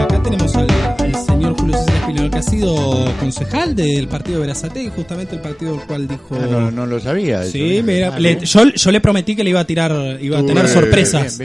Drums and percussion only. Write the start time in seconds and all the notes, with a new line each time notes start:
0.10 kick, closed hi-hat
0.24 closed hi-hat
0.39 closed hi-hat
0.54 closed hi-hat
0.69 kick, snare, closed hi-hat
0.84 closed hi-hat
0.99 closed hi-hat
1.14 closed hi-hat
1.28 kick, closed hi-hat
1.43 closed hi-hat
1.58 closed hi-hat
1.73 closed hi-hat
1.88 kick, snare, closed hi-hat
2.03 closed hi-hat
2.18 closed hi-hat
2.32 closed hi-hat
2.47 kick, closed hi-hat
2.62 closed hi-hat
2.77 closed hi-hat
2.92 closed hi-hat
3.07 kick, snare, closed hi-hat
3.21 closed hi-hat
3.36 closed hi-hat
3.51 closed hi-hat
3.66 kick, closed hi-hat
3.81 closed hi-hat
3.96 closed hi-hat
4.11 closed hi-hat
4.25 kick, snare, closed hi-hat
4.40 closed hi-hat
4.55 closed hi-hat
4.70 closed hi-hat
4.85 kick, closed hi-hat
5.00 closed hi-hat
5.15 closed hi-hat
5.30 closed hi-hat
5.44 kick, snare, closed hi-hat
5.59 closed hi-hat
5.74 closed hi-hat
5.89 closed hi-hat
6.04 kick, closed hi-hat
6.19 closed hi-hat
6.33 closed hi-hat
6.48 closed hi-hat
6.63 kick, snare, closed hi-hat
6.78 closed hi-hat
6.93 closed hi-hat
7.08 closed hi-hat
7.22 kick, closed hi-hat
7.37 closed hi-hat
7.52 closed hi-hat
7.67 closed hi-hat
7.82 kick, snare, closed hi-hat
7.97 closed hi-hat
8.12 snare, closed hi-hat
8.27 closed hi-hat
8.41 kick, closed hi-hat
8.56 closed hi-hat
8.71 closed hi-hat
8.86 closed hi-hat
9.01 kick, snare, closed hi-hat
9.16 closed hi-hat
9.30 closed hi-hat
9.45 closed hi-hat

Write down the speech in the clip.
Acá tenemos al, señor Julio César Espinal, que ha sido concejal del partido de Verazate, justamente el partido del cual dijo. Ah, no, lo sabía. Sí, mira, yo, le prometí que le iba a tirar, iba a tener sorpresas.